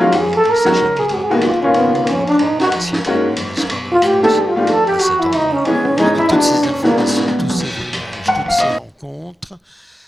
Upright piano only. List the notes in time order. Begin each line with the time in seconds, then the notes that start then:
0.00 D#3 F#3 G#3 C#4 F4
0.65 D#3 F#3 G#3 C#4 F#4
1.30 D#3 G#3 A#3 B3 F#4
1.63 D#3 A#3 B3 C#4 F4
3.06 D#3 G#3 A#3 C#4 F#4
4.23 D#3 A3 B3 D4 G4
4.56 D#3 A3 B3 D4 F4
5.67 E3 G#3 B3 C#4 G#4
5.99 E3 G#3 B3 C#4 G#4
6.30 E3 G#3 B3 D4 F#4
6.82 E3 G#3 B3 D4 F#4
8.28 F#5
8.48 F5
8.60 D#5